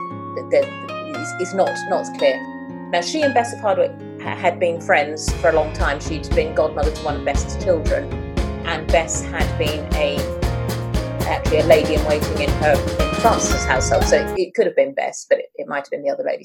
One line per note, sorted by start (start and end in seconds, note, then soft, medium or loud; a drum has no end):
0.00 0.61 F3 soft
0.00 1.11 A#3 soft
0.00 0.10 C#4 soft
0.00 0.88 F4 soft
0.00 0.64 C#6 medium
0.10 1.11 G#2 soft
0.10 1.41 C#4 soft
0.62 1.11 F3 soft
0.62 0.88 C#5 medium
0.89 2.94 F4 soft
0.89 1.15 D#5 medium
1.14 2.18 A#2 soft
1.14 1.66 F5 medium
1.41 2.18 C#4 soft
1.65 2.68 F3 soft
1.65 2.19 G#5 medium
1.92 3.19 C4 soft
2.18 3.20 F2 soft
2.18 3.47 C#4 soft
2.18 3.22 A#5 medium
2.69 3.18 F3 soft
2.95 3.21 F4 soft
3.20 4.23 G#2 soft
3.20 4.73 G#5 medium
3.47 4.24 C#4 soft
3.73 4.75 D#3 soft
4.00 5.79 G#3 soft
4.25 5.25 G#2 soft
4.25 5.26 C#4 soft
4.76 5.28 D#3 soft
5.02 5.25 F#4 soft
5.27 5.51 C#2 medium
5.27 5.54 C#3 medium
5.27 5.54 F3 medium
5.27 5.54 A#3 medium
5.27 5.52 F4 medium
5.27 5.51 G#4 medium
5.27 kick medium
5.27 snare soft
5.27 floor tom medium
5.27 crash medium
5.53 6.23 G#1 medium
5.53 7.59 F3 soft
5.53 5.78 A#3 soft
5.53 5.79 D#4 medium
5.53 5.79 F4 soft
5.53 5.79 G#4 soft
5.78 6.05 F3 soft
5.78 6.06 A#3 soft
5.78 6.82 A#3 soft
5.78 6.30 F4 medium
5.78 6.06 F4 medium
5.78 6.04 G#4 medium
5.78 kick medium
5.78 snare soft
6.05 6.31 A#3 soft
6.05 6.56 C#4 medium
6.05 6.31 F4 soft
6.05 6.31 G#4 soft
6.05 floor tom medium
6.31 7.23 C#2 medium
6.31 7.32 G#2 medium
6.31 6.57 C#3 medium
6.31 6.57 F3 medium
6.31 6.58 A#3 medium
6.31 6.82 F4 medium
6.31 6.57 F4 medium
6.31 6.56 G#4 medium
6.31 kick medium
6.31 snare soft
6.31 floor tom medium
6.57 6.82 A#3 soft
6.57 7.09 C#4 soft
6.57 6.83 F4 soft
6.57 6.83 G#4 soft
6.82 7.09 F3 medium
6.82 6.96 G#3 medium
6.82 7.09 A#3 medium
6.82 7.09 D#4 medium
6.82 7.09 F4 medium
6.82 7.08 G#4 medium
6.82 kick loud
6.82 snare medium
6.96 7.35 A#3 soft
7.09 7.34 A#3 soft
7.09 8.13 C#4 soft
7.09 7.35 C#4 medium
7.09 7.35 F4 soft
7.09 7.35 G#4 medium
7.09 floor tom medium
7.34 7.58 C#2 medium
7.34 7.61 C#3 medium
7.34 7.61 F3 medium
7.34 7.61 A#3 medium
7.34 7.61 F4 medium
7.34 7.59 G#4 medium
7.34 kick medium
7.34 snare medium
7.34 floor tom medium
7.60 8.30 G#1 medium
7.60 9.37 F3 medium
7.60 7.85 A#3 soft
7.60 7.86 D#4 medium
7.60 7.86 F4 soft
7.60 7.86 G#4 medium
7.86 8.12 F3 medium
7.86 8.12 A#3 medium
7.86 8.88 A#3 medium
7.86 8.36 F4 medium
7.86 8.12 F4 medium
7.86 8.10 G#4 medium
7.86 kick medium
7.86 snare medium
8.11 8.38 A#3 soft
8.11 8.62 C#4 medium
8.11 8.38 F4 medium
8.11 8.38 G#4 soft
8.11 floor tom medium
8.37 9.30 C#2 medium
8.37 9.38 G#2 medium
8.37 8.64 C#3 medium
8.37 8.64 F3 medium
8.37 8.64 A#3 medium
8.37 8.88 F4 medium
8.37 8.63 F4 medium
8.37 8.62 G#4 medium
8.37 kick loud
8.37 snare medium
8.37 floor tom medium
8.63 8.88 A#3 soft
8.63 9.15 C#4 medium
8.63 8.89 F4 soft
8.63 8.89 G#4 medium
8.88 9.15 F3 medium
8.88 9.38 A#3 soft
8.88 9.15 A#3 medium
8.88 9.14 D#4 medium
8.88 9.14 F4 medium
8.88 9.13 G#4 medium
8.88 kick loud
8.88 snare medium
9.14 9.40 A#3 soft
9.14 9.40 C#4 medium
9.14 9.38 C#4 medium
9.14 9.40 F4 soft
9.14 9.40 G#4 medium
9.14 floor tom medium
9.39 9.63 A#1 medium
9.39 11.42 A#1 medium
9.39 9.66 A#2 medium
9.39 11.42 A#2 medium
9.39 9.87 F3 medium
9.39 9.66 F3 medium
9.39 10.44 F3 medium
9.39 9.65 C4 medium
9.39 9.87 C#4 medium
9.39 9.66 C#4 medium
9.39 9.64 F4 loud
9.39 9.87 A#4 medium
9.39 9.88 C5 medium
9.39 kick loud
9.39 snare medium
9.39 floor tom loud
9.39 shaker medium
9.65 10.35 F2 medium
9.65 9.91 C4 medium
9.65 9.90 C#4 soft
9.65 9.91 D#4 medium
9.65 9.92 F4 soft
9.65 snare medium
9.65 shaker medium
9.90 10.17 F3 medium
9.90 10.38 F3 medium
9.90 10.17 C4 medium
9.90 10.17 C#4 medium
9.90 10.39 C#4 medium
9.90 10.41 F4 medium
9.90 10.15 F4 medium
9.90 10.39 A#4 medium
9.90 10.39 C5 medium
9.90 kick loud
9.90 snare medium
9.90 shaker medium
10.16 10.42 C4 soft
10.16 10.42 C#4 soft
10.16 10.43 F4 medium
10.16 snare medium
10.16 floor tom medium
10.16 shaker medium
10.31 shaker soft
10.42 11.34 A#1 loud
10.42 10.69 A#2 loud
10.42 10.69 F3 medium
10.42 10.90 F3 medium
10.42 10.95 A#3 loud
10.42 10.68 C4 loud
10.42 10.69 C#4 loud
10.42 10.90 C#4 medium
10.42 10.93 F4 medium
10.42 10.66 F4 loud
10.42 10.90 A#4 medium
10.42 10.90 D#5 medium
10.42 kick loud
10.42 snare medium
10.42 floor tom loud
10.42 shaker medium
10.67 10.93 C4 medium
10.67 10.93 C#4 medium
10.67 10.94 F4 medium
10.67 snare medium
10.67 shaker medium
10.82 shaker soft
10.93 11.19 F3 medium
10.93 11.41 F3 medium
10.93 11.19 C4 medium
10.93 11.20 C#4 medium
10.93 11.41 C#4 medium
10.93 11.47 C#4 medium
10.93 11.19 D#4 medium
10.93 11.17 F4 medium
10.93 11.42 A#4 medium
10.93 11.42 C#5 medium
10.93 kick loud
10.93 snare medium
10.93 shaker medium
11.18 11.45 C4 medium
11.18 11.45 C#4 medium
11.18 11.44 C#4 soft
11.18 11.45 F4 medium
11.18 snare medium
11.18 floor tom medium
11.18 shaker loud
11.33 shaker soft
11.45 11.69 A#1 medium
11.45 13.46 A#1 medium
11.45 11.71 A#2 medium
11.45 13.46 A#2 medium
11.45 11.92 C#3 medium
11.45 11.92 F3 medium
11.45 11.71 F3 medium
11.45 11.98 C4 loud
11.45 11.70 C4 loud
11.45 11.71 C#4 medium
11.45 11.69 F4 loud
11.45 11.93 A#4 medium
11.45 11.93 C5 loud
11.45 kick loud
11.45 snare medium
11.45 floor tom loud
11.45 shaker medium
11.59 snare loud
11.70 12.40 F2 medium
11.70 11.96 C4 medium
11.70 11.95 C#4 soft
11.70 11.96 D#4 medium
11.70 11.96 F4 medium
11.70 snare loud
11.70 shaker loud
11.84 snare loud
11.84 shaker soft
11.95 12.22 F3 medium
11.95 12.43 F3 medium
11.95 12.22 A#3 loud
11.95 12.21 C4 medium
11.95 12.22 C#4 medium
11.95 12.44 C#4 medium
11.95 12.46 F4 medium
11.95 12.20 F4 medium
11.95 12.44 A#4 medium
11.95 12.44 C5 medium
11.95 kick loud
11.95 snare loud
11.95 shaker medium
12.09 snare medium
12.21 12.49 G#3 medium
12.21 12.47 C4 medium
12.21 12.47 C#4 medium
12.21 12.47 F4 medium
12.21 snare loud
12.21 floor tom medium
12.21 shaker loud
12.35 snare loud
12.35 shaker soft
12.47 12.71 A#1 loud
12.47 12.73 A#2 loud
12.47 12.73 F3 loud
12.47 13.01 F3 loud
12.47 12.94 F3 medium
12.47 12.73 C4 loud
12.47 12.74 C#4 loud
12.47 12.94 C#4 medium
12.47 12.98 F4 medium
12.47 12.71 F4 loud
12.47 12.95 A#4 medium
12.47 12.95 C5 loud
12.47 kick loud
12.47 snare loud
12.47 floor tom loud
12.47 shaker medium
12.61 snare loud
12.72 12.97 F2 medium
12.72 12.99 C4 medium
12.72 12.98 C#4 medium
12.72 12.99 F4 medium
12.72 snare loud
12.72 floor tom medium
12.72 shaker medium
12.87 snare loud
12.87 shaker soft
12.98 13.22 D#2 medium
12.98 13.25 D#3 medium
12.98 13.24 F3 medium
12.98 13.46 F3 medium
12.98 13.23 C4 medium
12.98 13.25 C#4 medium
12.98 13.46 C#4 medium
12.98 13.24 D#4 medium
12.98 13.22 F4 medium
12.98 13.46 A#4 medium
12.98 13.47 C5 loud
12.98 13.47 D#5 loud
12.98 kick loud
12.98 snare loud
12.98 shaker medium
13.12 snare loud
13.18 snare loud
13.23 13.48 C#2 medium
13.23 13.49 F3 medium
13.23 13.50 C4 medium
13.23 13.50 C#4 medium
13.23 13.49 F4 medium
13.23 snare loud
13.23 floor tom medium
13.23 shaker loud
13.31 snare loud
13.37 snare loud
13.37 shaker soft
13.44 snare loud
13.49 13.77 C#2 loud
13.49 14.37 C#2 medium
13.49 13.75 C#3 medium
13.49 14.37 C#3 medium
13.49 13.76 F3 medium
13.49 13.97 F3 medium
13.49 13.76 G#3 loud
13.49 14.37 A#3 medium
13.49 13.97 A#3 medium
13.49 13.97 C#4 medium
13.49 14.00 F4 medium
13.49 14.37 F4 medium
13.49 13.75 F4 loud
13.49 14.37 G#4 loud
13.49 13.98 G#4 medium
13.49 13.74 A#4 medium
13.49 13.98 C#5 medium
13.49 13.94 F5 loud
13.49 kick loud
13.49 floor tom loud
13.49 shaker loud
13.63 shaker soft
13.75 13.98 G#1 loud
13.75 14.00 G#3 soft
13.75 14.01 F4 soft
13.75 14.01 A#4 medium
13.75 floor tom medium
13.94 14.01 F#5 medium
14.00 14.37 C#2 loud
14.00 14.26 F3 medium
14.00 14.37 F3 medium
14.00 14.27 G#3 medium
14.00 14.37 A#3 medium
14.00 14.37 C#4 medium
14.00 14.37 D#4 medium
14.00 14.27 F4 medium
14.00 14.37 G#4 medium
14.00 14.37 A#4 medium
14.00 14.25 A#4 medium
14.00 14.37 G#5 loud
14.00 kick loud
14.00 snare loud
14.00 shaker medium
14.26 14.37 G#3 medium
14.26 14.37 F4 soft
14.26 14.37 A#4 medium
14.26 shaker medium